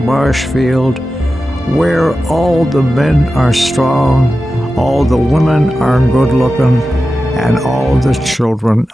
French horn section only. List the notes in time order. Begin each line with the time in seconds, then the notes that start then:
Already playing: A3
0.26 C4
1.22 D4
2.16 C4
3.10 F4
4.06 F4
4.30 A4
4.52 F4
5.01 G4
5.96 A#4
6.92 A4
7.88 G4